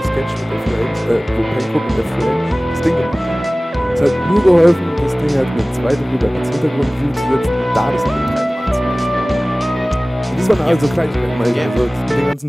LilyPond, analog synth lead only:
\new Staff \with { instrumentName = "Analog synth lead" } { \time 4/4 \key b \phrygian \tempo 4 = 97 c''8 r2. a'8 | b'4 e''4 b'4. a'8~ | a'8 r2. a'8 | b'4 e''4 d''4. dis''8~ |
dis''8 r2. a'8 | }